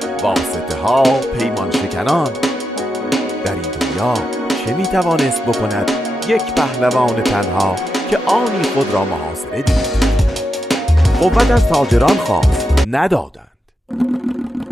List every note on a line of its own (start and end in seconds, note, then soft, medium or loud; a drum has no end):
0.00 0.25 A#3 medium
0.00 1.37 A#3 medium
0.00 0.27 C#4 medium
0.00 0.02 D#4 medium
0.00 0.26 D#4 medium
0.00 0.03 F#4 medium
0.00 1.37 F#4 medium
0.00 0.27 F#4 loud
0.00 1.37 G#4 medium
0.00 6.87 C#5 medium
0.00 0.38 F5 loud
0.00 closed hi-hat medium
0.19 closed hi-hat medium
0.25 1.36 A#3 medium
0.25 1.37 C#4 medium
0.29 1.38 D#4 medium
0.29 1.39 F#4 medium
0.36 0.70 D#5 loud
0.36 snare loud
0.36 closed hi-hat medium
0.53 closed hi-hat medium
0.70 1.24 C#5 loud
0.70 closed hi-hat medium
0.88 closed hi-hat medium
0.97 closed hi-hat soft
1.05 snare loud
1.05 closed hi-hat medium
1.14 snare soft
1.22 1.41 A#4 medium
1.22 closed hi-hat medium
1.38 1.61 G#3 medium
1.38 1.63 B3 medium
1.38 4.13 B3 medium
1.38 4.13 D#4 medium
1.38 1.64 D#4 medium
1.38 8.94 F#4 medium
1.38 1.65 F#4 medium
1.38 1.91 D#5 medium
1.38 closed hi-hat medium
1.57 closed hi-hat medium
1.63 2.74 G#3 medium
1.63 2.75 B3 medium
1.67 2.76 D#4 medium
1.67 2.77 F#4 medium
1.74 snare loud
1.74 closed hi-hat medium
1.91 closed hi-hat medium
2.09 closed hi-hat medium
2.26 closed hi-hat medium
2.35 closed hi-hat soft
2.43 snare loud
2.43 closed hi-hat medium
2.60 closed hi-hat medium
2.76 2.99 G#3 medium
2.76 3.01 B3 medium
2.76 3.02 D#4 medium
2.76 3.03 F#4 medium
2.76 closed hi-hat medium
2.95 closed hi-hat medium
3.01 4.12 G#3 medium
3.01 4.13 B3 medium
3.05 4.14 D#4 medium
3.05 4.15 F#4 medium
3.12 snare loud
3.12 closed hi-hat medium
3.29 closed hi-hat medium
3.46 closed hi-hat medium
3.64 closed hi-hat medium
3.73 closed hi-hat soft
3.81 snare loud
3.81 closed hi-hat medium
3.90 snare soft
3.98 closed hi-hat medium
4.14 4.37 A#3 medium
4.14 6.89 A#3 medium
4.14 4.39 C#4 medium
4.14 4.40 D#4 medium
4.14 4.41 F#4 loud
4.14 6.89 G#4 medium
4.14 closed hi-hat medium
4.14 riser medium
4.33 closed hi-hat medium
4.39 5.50 A#3 medium
4.39 5.51 C#4 medium
4.43 5.52 D#4 medium
4.43 5.53 F#4 medium
4.50 snare loud
4.50 closed hi-hat medium
4.67 5.03 F#5 loud
4.67 closed hi-hat medium
4.84 closed hi-hat medium
5.01 5.55 F5 loud
5.01 closed hi-hat medium
5.11 closed hi-hat soft
5.19 snare loud
5.19 closed hi-hat medium
5.36 closed hi-hat medium
5.52 5.75 A#3 medium
5.52 5.77 C#4 medium
5.52 5.78 D#4 medium
5.52 5.79 F#4 medium
5.52 6.06 D#5 loud
5.52 closed hi-hat medium
5.71 closed hi-hat medium
5.77 6.88 A#3 medium
5.77 6.89 C#4 medium
5.81 6.90 D#4 medium
5.81 6.91 F#4 medium
5.88 snare loud
5.88 closed hi-hat medium
6.05 6.21 F5 loud
6.05 closed hi-hat medium
6.22 6.58 F#5 loud
6.22 closed hi-hat medium
6.39 closed hi-hat medium
6.49 closed hi-hat soft
6.57 6.93 D#5 loud
6.57 snare loud
6.57 closed hi-hat medium
6.66 snare soft
6.74 closed hi-hat medium
6.90 7.13 G#3 medium
6.90 7.15 B3 medium
6.90 8.96 B3 medium
6.90 8.96 D#4 medium
6.90 7.16 D#4 medium
6.90 7.16 F#4 loud
6.90 7.27 C#5 loud
6.90 8.96 C#5 medium
6.90 closed hi-hat medium
7.08 closed hi-hat medium
7.14 8.26 G#3 medium
7.14 8.27 B3 medium
7.19 8.28 D#4 medium
7.19 8.29 F#4 medium
7.26 7.45 B4 medium
7.26 snare loud
7.26 closed hi-hat medium
7.43 8.12 F#5 loud
7.43 closed hi-hat medium
7.60 closed hi-hat loud
7.77 closed hi-hat medium
7.87 closed hi-hat soft
7.95 snare loud
7.95 closed hi-hat loud
8.12 closed hi-hat medium
8.28 8.51 G#3 medium
8.28 8.53 B3 medium
8.28 8.54 D#4 medium
8.28 8.54 F#4 loud
8.28 closed hi-hat loud
8.46 closed hi-hat medium
8.52 8.97 G#3 medium
8.52 8.98 B3 medium
8.57 8.99 D#4 medium
8.57 9.00 F#4 medium
8.64 snare loud
8.64 closed hi-hat loud
8.81 closed hi-hat medium
8.90 closed hi-hat soft
9.50 10.20 D#5 loud
9.66 9.76 G#1 loud
9.66 9.89 A#3 medium
9.66 9.91 C#4 medium
9.66 9.92 D#4 medium
9.66 12.85 F#4 medium
9.66 9.92 F#4 loud
9.66 12.40 C#5 medium
9.66 12.40 A#5 medium
9.66 kick loud
9.66 closed hi-hat loud
9.66 closed hi-hat medium
9.66 crash loud
9.76 snare medium
9.76 snare soft
9.84 closed hi-hat medium
9.90 10.18 G#1 medium
9.90 11.02 A#3 medium
9.90 11.03 C#4 medium
9.90 closed hi-hat soft
9.95 11.04 D#4 medium
9.95 11.05 F#4 medium
10.02 snare loud
10.02 closed hi-hat medium
10.02 closed hi-hat loud
10.11 closed hi-hat soft
10.19 10.27 F#1 loud
10.19 10.72 C#5 loud
10.19 kick loud
10.19 snare soft
10.19 closed hi-hat medium
10.27 snare soft
10.36 closed hi-hat medium
10.53 closed hi-hat medium
10.63 closed hi-hat soft
10.70 11.07 F5 loud
10.70 snare loud
10.70 closed hi-hat medium
10.70 closed hi-hat loud
10.88 11.04 D#2 medium
10.88 closed hi-hat medium
10.97 snare medium
10.97 snare soft
11.03 11.13 G#1 loud
11.03 11.27 A#3 medium
11.03 11.29 C#4 medium
11.03 11.30 D#4 medium
11.03 11.30 F#4 medium
11.03 11.39 F#5 loud
11.03 kick loud
11.03 closed hi-hat medium
11.03 open hi-hat medium
11.13 snare soft
11.22 closed hi-hat medium
11.28 11.56 G#1 medium
11.28 12.40 A#3 medium
11.28 12.41 C#4 medium
11.28 snare medium
11.33 12.42 D#4 medium
11.33 12.43 F#4 medium
11.39 11.72 D#5 loud
11.39 snare loud
11.39 closed hi-hat medium
11.57 11.65 F#1 loud
11.57 kick loud
11.57 closed hi-hat medium
11.57 open hi-hat medium
11.67 closed hi-hat soft
11.74 12.22 D#5 loud
11.74 closed hi-hat loud
11.74 closed hi-hat medium
11.83 snare soft
11.91 kick loud
11.91 closed hi-hat medium
12.01 closed hi-hat soft
12.08 snare loud
12.08 closed hi-hat medium
12.17 snare soft
12.25 12.74 D#5 loud
12.25 closed hi-hat medium
12.42 12.51 C#2 loud
12.42 12.65 G#3 medium
12.42 12.67 B3 medium
12.42 12.68 D#4 medium
12.42 12.68 F#4 loud
12.42 12.85 D#5 medium
12.42 12.85 B5 medium
12.42 kick loud
12.42 closed hi-hat medium
12.52 snare medium
12.52 snare soft
12.60 closed hi-hat medium
12.66 12.85 C#2 medium
12.66 12.85 G#3 medium
12.66 12.85 B3 medium
12.66 closed hi-hat soft
12.71 12.85 D#4 medium
12.71 12.85 F#4 medium
12.77 12.85 C#5 loud
12.77 snare loud
12.77 closed hi-hat medium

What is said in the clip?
واسطه ها پیمان شکنان در این دنیا چه می توانست بکند یک پهلوان تنها که آنی خود را محاصره دید؟ قوت از تاجران خواست ندادند.